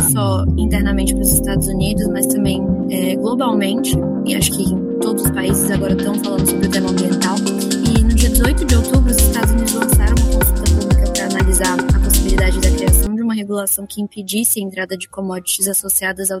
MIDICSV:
0, 0, Header, 1, 6, 480
1, 0, Start_track
1, 0, Tempo, 491803
1, 84, Time_signature, 4, 2, 24, 8
1, 12752, End_track
2, 0, Start_track
2, 0, Title_t, "Analog synth pad"
2, 0, Program_c, 0, 89
2, 84, Note_on_c, 0, 60, 78
2, 84, Note_on_c, 0, 72, 86
2, 86, Note_on_c, 0, 67, 72
2, 3885, Note_off_c, 0, 60, 0
2, 3886, Note_off_c, 0, 67, 0
2, 3886, Note_off_c, 0, 72, 0
2, 3922, Note_on_c, 0, 70, 86
2, 3924, Note_on_c, 0, 63, 71
2, 7725, Note_off_c, 0, 70, 0
2, 7726, Note_off_c, 0, 63, 0
2, 7767, Note_on_c, 0, 60, 83
2, 7767, Note_on_c, 0, 67, 76
2, 7768, Note_on_c, 0, 72, 92
2, 9666, Note_off_c, 0, 67, 0
2, 9686, Note_on_c, 0, 65, 74
2, 11567, Note_off_c, 0, 60, 0
2, 11568, Note_off_c, 0, 72, 0
2, 11586, Note_off_c, 0, 65, 0
2, 11604, Note_on_c, 0, 63, 75
2, 11605, Note_on_c, 0, 70, 89
2, 12752, Note_off_c, 0, 63, 0
2, 12752, Note_off_c, 0, 70, 0
2, 12752, End_track
3, 0, Start_track
3, 0, Title_t, "Kalimba"
3, 0, Program_c, 1, 108
3, 83, Note_on_c, 1, 60, 74
3, 216, Note_off_c, 1, 60, 0
3, 563, Note_on_c, 1, 65, 93
3, 689, Note_off_c, 1, 65, 0
3, 803, Note_on_c, 1, 60, 89
3, 929, Note_off_c, 1, 60, 0
3, 1045, Note_on_c, 1, 55, 73
3, 1120, Note_off_c, 1, 55, 0
3, 1183, Note_on_c, 1, 58, 72
3, 1237, Note_off_c, 1, 58, 0
3, 1286, Note_on_c, 1, 63, 75
3, 1417, Note_off_c, 1, 63, 0
3, 1524, Note_on_c, 1, 60, 78
3, 1656, Note_off_c, 1, 60, 0
3, 2002, Note_on_c, 1, 65, 93
3, 2129, Note_off_c, 1, 65, 0
3, 2242, Note_on_c, 1, 60, 92
3, 2369, Note_off_c, 1, 60, 0
3, 2484, Note_on_c, 1, 55, 78
3, 2559, Note_off_c, 1, 55, 0
3, 2623, Note_on_c, 1, 58, 73
3, 2677, Note_off_c, 1, 58, 0
3, 2723, Note_on_c, 1, 63, 72
3, 2856, Note_off_c, 1, 63, 0
3, 2963, Note_on_c, 1, 60, 79
3, 3096, Note_off_c, 1, 60, 0
3, 3443, Note_on_c, 1, 65, 97
3, 3569, Note_off_c, 1, 65, 0
3, 3686, Note_on_c, 1, 60, 93
3, 3811, Note_off_c, 1, 60, 0
3, 3926, Note_on_c, 1, 55, 80
3, 4000, Note_off_c, 1, 55, 0
3, 4066, Note_on_c, 1, 58, 73
3, 4119, Note_off_c, 1, 58, 0
3, 4166, Note_on_c, 1, 63, 73
3, 4297, Note_off_c, 1, 63, 0
3, 4405, Note_on_c, 1, 60, 76
3, 4537, Note_off_c, 1, 60, 0
3, 4885, Note_on_c, 1, 65, 97
3, 5010, Note_off_c, 1, 65, 0
3, 5125, Note_on_c, 1, 60, 97
3, 5250, Note_off_c, 1, 60, 0
3, 5364, Note_on_c, 1, 55, 78
3, 5439, Note_off_c, 1, 55, 0
3, 5504, Note_on_c, 1, 58, 72
3, 5558, Note_off_c, 1, 58, 0
3, 5602, Note_on_c, 1, 63, 75
3, 5736, Note_off_c, 1, 63, 0
3, 5842, Note_on_c, 1, 60, 77
3, 5976, Note_off_c, 1, 60, 0
3, 6323, Note_on_c, 1, 65, 93
3, 6449, Note_off_c, 1, 65, 0
3, 6563, Note_on_c, 1, 60, 93
3, 6689, Note_off_c, 1, 60, 0
3, 6804, Note_on_c, 1, 55, 81
3, 6879, Note_off_c, 1, 55, 0
3, 6940, Note_on_c, 1, 58, 73
3, 6996, Note_off_c, 1, 58, 0
3, 7040, Note_on_c, 1, 55, 98
3, 7168, Note_off_c, 1, 55, 0
3, 7282, Note_on_c, 1, 67, 81
3, 7408, Note_off_c, 1, 67, 0
3, 7523, Note_on_c, 1, 60, 73
3, 7649, Note_off_c, 1, 60, 0
3, 7762, Note_on_c, 1, 60, 81
3, 7896, Note_off_c, 1, 60, 0
3, 8242, Note_on_c, 1, 65, 101
3, 8368, Note_off_c, 1, 65, 0
3, 8481, Note_on_c, 1, 60, 98
3, 8608, Note_off_c, 1, 60, 0
3, 8722, Note_on_c, 1, 55, 84
3, 8798, Note_off_c, 1, 55, 0
3, 8862, Note_on_c, 1, 58, 78
3, 8917, Note_off_c, 1, 58, 0
3, 8961, Note_on_c, 1, 63, 81
3, 9095, Note_off_c, 1, 63, 0
3, 9204, Note_on_c, 1, 60, 81
3, 9336, Note_off_c, 1, 60, 0
3, 9683, Note_on_c, 1, 65, 100
3, 9809, Note_off_c, 1, 65, 0
3, 9925, Note_on_c, 1, 60, 98
3, 10050, Note_off_c, 1, 60, 0
3, 10161, Note_on_c, 1, 55, 84
3, 10238, Note_off_c, 1, 55, 0
3, 10303, Note_on_c, 1, 58, 76
3, 10358, Note_off_c, 1, 58, 0
3, 10404, Note_on_c, 1, 63, 79
3, 10536, Note_off_c, 1, 63, 0
3, 10643, Note_on_c, 1, 60, 81
3, 10776, Note_off_c, 1, 60, 0
3, 11123, Note_on_c, 1, 65, 99
3, 11249, Note_off_c, 1, 65, 0
3, 11363, Note_on_c, 1, 60, 105
3, 11489, Note_off_c, 1, 60, 0
3, 11605, Note_on_c, 1, 55, 83
3, 11680, Note_off_c, 1, 55, 0
3, 11746, Note_on_c, 1, 58, 79
3, 11799, Note_off_c, 1, 58, 0
3, 11847, Note_on_c, 1, 63, 76
3, 11978, Note_off_c, 1, 63, 0
3, 12086, Note_on_c, 1, 60, 84
3, 12218, Note_off_c, 1, 60, 0
3, 12566, Note_on_c, 1, 65, 106
3, 12690, Note_off_c, 1, 65, 0
3, 12752, End_track
4, 0, Start_track
4, 0, Title_t, "Analog synth bass"
4, 0, Program_c, 2, 38
4, 7766, Note_on_c, 2, 36, 102
4, 8064, Note_off_c, 2, 36, 0
4, 8141, Note_on_c, 2, 31, 85
4, 8206, Note_off_c, 2, 31, 0
4, 8483, Note_on_c, 2, 39, 89
4, 8572, Note_off_c, 2, 39, 0
4, 8963, Note_on_c, 2, 36, 96
4, 9052, Note_off_c, 2, 36, 0
4, 9686, Note_on_c, 2, 36, 100
4, 9983, Note_off_c, 2, 36, 0
4, 10063, Note_on_c, 2, 31, 86
4, 10127, Note_off_c, 2, 31, 0
4, 10405, Note_on_c, 2, 39, 90
4, 10493, Note_off_c, 2, 39, 0
4, 11606, Note_on_c, 2, 32, 97
4, 11903, Note_off_c, 2, 32, 0
4, 11988, Note_on_c, 2, 27, 90
4, 12050, Note_off_c, 2, 27, 0
4, 12327, Note_on_c, 2, 36, 91
4, 12414, Note_off_c, 2, 36, 0
4, 12752, End_track
5, 0, Start_track
5, 0, Title_t, "Sub drop"
5, 0, Program_c, 3, 103
5, 82, Note_on_c, 3, 60, 69
5, 2003, Note_off_c, 3, 60, 0
5, 12752, End_track
6, 0, Start_track
6, 0, Title_t, "Drums"
6, 84, Note_on_c, 9, 49, 80
6, 182, Note_off_c, 9, 49, 0
6, 329, Note_on_c, 9, 69, 80
6, 426, Note_off_c, 9, 69, 0
6, 460, Note_on_c, 9, 64, 107
6, 463, Note_on_c, 9, 63, 59
6, 468, Note_on_c, 9, 69, 35
6, 558, Note_off_c, 9, 64, 0
6, 561, Note_off_c, 9, 63, 0
6, 566, Note_off_c, 9, 69, 0
6, 568, Note_on_c, 9, 69, 45
6, 666, Note_off_c, 9, 69, 0
6, 699, Note_on_c, 9, 63, 97
6, 709, Note_on_c, 9, 69, 23
6, 796, Note_off_c, 9, 63, 0
6, 806, Note_off_c, 9, 69, 0
6, 811, Note_on_c, 9, 69, 82
6, 908, Note_off_c, 9, 69, 0
6, 951, Note_on_c, 9, 69, 36
6, 1049, Note_off_c, 9, 69, 0
6, 1050, Note_on_c, 9, 69, 49
6, 1148, Note_off_c, 9, 69, 0
6, 1190, Note_on_c, 9, 69, 24
6, 1283, Note_on_c, 9, 64, 95
6, 1288, Note_off_c, 9, 69, 0
6, 1290, Note_on_c, 9, 69, 88
6, 1380, Note_off_c, 9, 64, 0
6, 1387, Note_off_c, 9, 69, 0
6, 1431, Note_on_c, 9, 69, 36
6, 1520, Note_on_c, 9, 64, 104
6, 1528, Note_off_c, 9, 69, 0
6, 1528, Note_on_c, 9, 69, 49
6, 1618, Note_off_c, 9, 64, 0
6, 1626, Note_off_c, 9, 69, 0
6, 1670, Note_on_c, 9, 69, 25
6, 1764, Note_on_c, 9, 64, 98
6, 1768, Note_off_c, 9, 69, 0
6, 1769, Note_on_c, 9, 69, 85
6, 1861, Note_off_c, 9, 64, 0
6, 1867, Note_off_c, 9, 69, 0
6, 1909, Note_on_c, 9, 63, 88
6, 1911, Note_on_c, 9, 69, 37
6, 2006, Note_off_c, 9, 63, 0
6, 2008, Note_off_c, 9, 69, 0
6, 2011, Note_on_c, 9, 69, 55
6, 2108, Note_off_c, 9, 69, 0
6, 2151, Note_on_c, 9, 69, 26
6, 2249, Note_off_c, 9, 69, 0
6, 2250, Note_on_c, 9, 69, 86
6, 2348, Note_off_c, 9, 69, 0
6, 2384, Note_on_c, 9, 63, 63
6, 2390, Note_on_c, 9, 64, 103
6, 2390, Note_on_c, 9, 69, 38
6, 2481, Note_off_c, 9, 63, 0
6, 2487, Note_off_c, 9, 69, 0
6, 2488, Note_off_c, 9, 64, 0
6, 2490, Note_on_c, 9, 69, 49
6, 2588, Note_off_c, 9, 69, 0
6, 2618, Note_on_c, 9, 63, 106
6, 2629, Note_on_c, 9, 69, 25
6, 2716, Note_off_c, 9, 63, 0
6, 2727, Note_off_c, 9, 69, 0
6, 2730, Note_on_c, 9, 69, 90
6, 2828, Note_off_c, 9, 69, 0
6, 2870, Note_on_c, 9, 69, 38
6, 2967, Note_off_c, 9, 69, 0
6, 2969, Note_on_c, 9, 69, 51
6, 3067, Note_off_c, 9, 69, 0
6, 3110, Note_on_c, 9, 69, 24
6, 3208, Note_off_c, 9, 69, 0
6, 3208, Note_on_c, 9, 69, 90
6, 3306, Note_off_c, 9, 69, 0
6, 3350, Note_on_c, 9, 69, 37
6, 3448, Note_off_c, 9, 69, 0
6, 3450, Note_on_c, 9, 69, 51
6, 3548, Note_off_c, 9, 69, 0
6, 3589, Note_on_c, 9, 69, 27
6, 3687, Note_off_c, 9, 69, 0
6, 3688, Note_on_c, 9, 69, 85
6, 3785, Note_off_c, 9, 69, 0
6, 3829, Note_on_c, 9, 69, 38
6, 3832, Note_on_c, 9, 64, 110
6, 3927, Note_off_c, 9, 69, 0
6, 3928, Note_on_c, 9, 69, 56
6, 3929, Note_off_c, 9, 64, 0
6, 4026, Note_off_c, 9, 69, 0
6, 4066, Note_on_c, 9, 69, 27
6, 4164, Note_off_c, 9, 69, 0
6, 4167, Note_on_c, 9, 69, 88
6, 4265, Note_off_c, 9, 69, 0
6, 4304, Note_on_c, 9, 64, 107
6, 4306, Note_on_c, 9, 63, 64
6, 4308, Note_on_c, 9, 69, 38
6, 4402, Note_off_c, 9, 64, 0
6, 4403, Note_off_c, 9, 63, 0
6, 4406, Note_off_c, 9, 69, 0
6, 4408, Note_on_c, 9, 69, 50
6, 4505, Note_off_c, 9, 69, 0
6, 4543, Note_on_c, 9, 63, 108
6, 4547, Note_on_c, 9, 69, 26
6, 4640, Note_off_c, 9, 63, 0
6, 4644, Note_off_c, 9, 69, 0
6, 4648, Note_on_c, 9, 69, 91
6, 4746, Note_off_c, 9, 69, 0
6, 4788, Note_on_c, 9, 69, 39
6, 4886, Note_off_c, 9, 69, 0
6, 4889, Note_on_c, 9, 69, 54
6, 4987, Note_off_c, 9, 69, 0
6, 5029, Note_on_c, 9, 69, 25
6, 5125, Note_on_c, 9, 64, 101
6, 5127, Note_off_c, 9, 69, 0
6, 5127, Note_on_c, 9, 69, 93
6, 5223, Note_off_c, 9, 64, 0
6, 5225, Note_off_c, 9, 69, 0
6, 5267, Note_on_c, 9, 69, 37
6, 5357, Note_on_c, 9, 64, 94
6, 5365, Note_off_c, 9, 69, 0
6, 5369, Note_on_c, 9, 69, 52
6, 5455, Note_off_c, 9, 64, 0
6, 5467, Note_off_c, 9, 69, 0
6, 5509, Note_on_c, 9, 69, 27
6, 5607, Note_off_c, 9, 69, 0
6, 5608, Note_on_c, 9, 69, 88
6, 5609, Note_on_c, 9, 64, 100
6, 5706, Note_off_c, 9, 69, 0
6, 5707, Note_off_c, 9, 64, 0
6, 5749, Note_on_c, 9, 69, 39
6, 5751, Note_on_c, 9, 63, 98
6, 5846, Note_off_c, 9, 69, 0
6, 5848, Note_on_c, 9, 69, 55
6, 5849, Note_off_c, 9, 63, 0
6, 5945, Note_off_c, 9, 69, 0
6, 5990, Note_on_c, 9, 69, 27
6, 6088, Note_off_c, 9, 69, 0
6, 6089, Note_on_c, 9, 69, 86
6, 6187, Note_off_c, 9, 69, 0
6, 6225, Note_on_c, 9, 63, 60
6, 6229, Note_on_c, 9, 69, 37
6, 6230, Note_on_c, 9, 64, 97
6, 6323, Note_off_c, 9, 63, 0
6, 6327, Note_off_c, 9, 69, 0
6, 6328, Note_off_c, 9, 64, 0
6, 6331, Note_on_c, 9, 69, 50
6, 6429, Note_off_c, 9, 69, 0
6, 6468, Note_on_c, 9, 63, 110
6, 6469, Note_on_c, 9, 69, 26
6, 6565, Note_off_c, 9, 63, 0
6, 6567, Note_off_c, 9, 69, 0
6, 6570, Note_on_c, 9, 69, 90
6, 6667, Note_off_c, 9, 69, 0
6, 6707, Note_on_c, 9, 63, 62
6, 6709, Note_on_c, 9, 69, 40
6, 6804, Note_off_c, 9, 63, 0
6, 6807, Note_off_c, 9, 69, 0
6, 6810, Note_on_c, 9, 69, 52
6, 6908, Note_off_c, 9, 69, 0
6, 6950, Note_on_c, 9, 69, 25
6, 7047, Note_off_c, 9, 69, 0
6, 7049, Note_on_c, 9, 69, 91
6, 7147, Note_off_c, 9, 69, 0
6, 7187, Note_on_c, 9, 69, 38
6, 7284, Note_off_c, 9, 69, 0
6, 7287, Note_on_c, 9, 69, 53
6, 7385, Note_off_c, 9, 69, 0
6, 7426, Note_on_c, 9, 69, 27
6, 7524, Note_off_c, 9, 69, 0
6, 7526, Note_on_c, 9, 69, 89
6, 7624, Note_off_c, 9, 69, 0
6, 7666, Note_on_c, 9, 64, 96
6, 7666, Note_on_c, 9, 69, 37
6, 7764, Note_off_c, 9, 64, 0
6, 7764, Note_off_c, 9, 69, 0
6, 7766, Note_on_c, 9, 36, 117
6, 7767, Note_on_c, 9, 69, 55
6, 7864, Note_off_c, 9, 36, 0
6, 7864, Note_off_c, 9, 69, 0
6, 7907, Note_on_c, 9, 69, 27
6, 8004, Note_off_c, 9, 69, 0
6, 8005, Note_on_c, 9, 46, 94
6, 8010, Note_on_c, 9, 69, 93
6, 8103, Note_off_c, 9, 46, 0
6, 8107, Note_off_c, 9, 69, 0
6, 8148, Note_on_c, 9, 69, 40
6, 8244, Note_on_c, 9, 37, 112
6, 8245, Note_off_c, 9, 69, 0
6, 8246, Note_on_c, 9, 36, 117
6, 8248, Note_on_c, 9, 69, 51
6, 8341, Note_off_c, 9, 37, 0
6, 8343, Note_off_c, 9, 36, 0
6, 8345, Note_off_c, 9, 69, 0
6, 8388, Note_on_c, 9, 69, 26
6, 8485, Note_on_c, 9, 46, 83
6, 8486, Note_off_c, 9, 69, 0
6, 8489, Note_on_c, 9, 69, 94
6, 8583, Note_off_c, 9, 46, 0
6, 8587, Note_off_c, 9, 69, 0
6, 8628, Note_on_c, 9, 69, 39
6, 8725, Note_off_c, 9, 69, 0
6, 8726, Note_on_c, 9, 36, 115
6, 8730, Note_on_c, 9, 69, 53
6, 8824, Note_off_c, 9, 36, 0
6, 8827, Note_off_c, 9, 69, 0
6, 8868, Note_on_c, 9, 69, 27
6, 8964, Note_on_c, 9, 46, 94
6, 8966, Note_off_c, 9, 69, 0
6, 8968, Note_on_c, 9, 69, 95
6, 9061, Note_off_c, 9, 46, 0
6, 9066, Note_off_c, 9, 69, 0
6, 9109, Note_on_c, 9, 69, 40
6, 9205, Note_on_c, 9, 37, 108
6, 9206, Note_off_c, 9, 69, 0
6, 9206, Note_on_c, 9, 36, 121
6, 9210, Note_on_c, 9, 69, 54
6, 9303, Note_off_c, 9, 37, 0
6, 9304, Note_off_c, 9, 36, 0
6, 9307, Note_off_c, 9, 69, 0
6, 9349, Note_on_c, 9, 69, 27
6, 9444, Note_on_c, 9, 46, 80
6, 9446, Note_off_c, 9, 69, 0
6, 9448, Note_on_c, 9, 69, 95
6, 9542, Note_off_c, 9, 46, 0
6, 9546, Note_off_c, 9, 69, 0
6, 9584, Note_on_c, 9, 37, 63
6, 9588, Note_on_c, 9, 69, 41
6, 9681, Note_off_c, 9, 37, 0
6, 9686, Note_off_c, 9, 69, 0
6, 9687, Note_on_c, 9, 36, 125
6, 9688, Note_on_c, 9, 69, 57
6, 9784, Note_off_c, 9, 36, 0
6, 9786, Note_off_c, 9, 69, 0
6, 9828, Note_on_c, 9, 69, 29
6, 9924, Note_on_c, 9, 46, 89
6, 9925, Note_off_c, 9, 69, 0
6, 9927, Note_on_c, 9, 36, 63
6, 9928, Note_on_c, 9, 69, 97
6, 10022, Note_off_c, 9, 46, 0
6, 10024, Note_off_c, 9, 36, 0
6, 10026, Note_off_c, 9, 69, 0
6, 10069, Note_on_c, 9, 69, 42
6, 10163, Note_on_c, 9, 37, 108
6, 10166, Note_on_c, 9, 36, 119
6, 10167, Note_off_c, 9, 69, 0
6, 10167, Note_on_c, 9, 69, 55
6, 10260, Note_off_c, 9, 37, 0
6, 10264, Note_off_c, 9, 36, 0
6, 10265, Note_off_c, 9, 69, 0
6, 10308, Note_on_c, 9, 69, 27
6, 10403, Note_on_c, 9, 46, 84
6, 10406, Note_off_c, 9, 69, 0
6, 10408, Note_on_c, 9, 69, 98
6, 10501, Note_off_c, 9, 46, 0
6, 10505, Note_off_c, 9, 69, 0
6, 10548, Note_on_c, 9, 69, 41
6, 10645, Note_off_c, 9, 69, 0
6, 10646, Note_on_c, 9, 36, 126
6, 10648, Note_on_c, 9, 69, 57
6, 10744, Note_off_c, 9, 36, 0
6, 10746, Note_off_c, 9, 69, 0
6, 10789, Note_on_c, 9, 69, 27
6, 10885, Note_on_c, 9, 46, 91
6, 10887, Note_off_c, 9, 69, 0
6, 10889, Note_on_c, 9, 69, 98
6, 10982, Note_off_c, 9, 46, 0
6, 10987, Note_off_c, 9, 69, 0
6, 11030, Note_on_c, 9, 69, 42
6, 11126, Note_on_c, 9, 36, 124
6, 11127, Note_off_c, 9, 69, 0
6, 11127, Note_on_c, 9, 37, 117
6, 11131, Note_on_c, 9, 69, 56
6, 11223, Note_off_c, 9, 36, 0
6, 11224, Note_off_c, 9, 37, 0
6, 11229, Note_off_c, 9, 69, 0
6, 11270, Note_on_c, 9, 69, 28
6, 11365, Note_on_c, 9, 46, 79
6, 11367, Note_off_c, 9, 69, 0
6, 11369, Note_on_c, 9, 69, 95
6, 11463, Note_off_c, 9, 46, 0
6, 11467, Note_off_c, 9, 69, 0
6, 11506, Note_on_c, 9, 37, 67
6, 11511, Note_on_c, 9, 69, 40
6, 11604, Note_off_c, 9, 37, 0
6, 11605, Note_on_c, 9, 36, 124
6, 11608, Note_off_c, 9, 69, 0
6, 11611, Note_on_c, 9, 69, 60
6, 11703, Note_off_c, 9, 36, 0
6, 11708, Note_off_c, 9, 69, 0
6, 11750, Note_on_c, 9, 69, 29
6, 11846, Note_on_c, 9, 46, 89
6, 11848, Note_off_c, 9, 69, 0
6, 11850, Note_on_c, 9, 69, 98
6, 11944, Note_off_c, 9, 46, 0
6, 11948, Note_off_c, 9, 69, 0
6, 11990, Note_on_c, 9, 69, 41
6, 12084, Note_on_c, 9, 37, 110
6, 12086, Note_on_c, 9, 36, 125
6, 12088, Note_off_c, 9, 69, 0
6, 12088, Note_on_c, 9, 69, 57
6, 12182, Note_off_c, 9, 37, 0
6, 12184, Note_off_c, 9, 36, 0
6, 12186, Note_off_c, 9, 69, 0
6, 12230, Note_on_c, 9, 69, 29
6, 12324, Note_on_c, 9, 46, 78
6, 12328, Note_off_c, 9, 69, 0
6, 12328, Note_on_c, 9, 69, 100
6, 12421, Note_off_c, 9, 46, 0
6, 12426, Note_off_c, 9, 69, 0
6, 12469, Note_on_c, 9, 69, 41
6, 12566, Note_off_c, 9, 69, 0
6, 12566, Note_on_c, 9, 36, 127
6, 12571, Note_on_c, 9, 69, 55
6, 12664, Note_off_c, 9, 36, 0
6, 12668, Note_off_c, 9, 69, 0
6, 12712, Note_on_c, 9, 69, 26
6, 12752, Note_off_c, 9, 69, 0
6, 12752, End_track
0, 0, End_of_file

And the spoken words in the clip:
só internamente para os Estados Unidos, mas também é, globalmente, e acho que todos os países agora estão falando sobre o tema ambiental. E no dia 18 de outubro, os Estados Unidos lançaram uma consulta pública para analisar a possibilidade da criação de uma regulação que impedisse a entrada de commodities associadas ao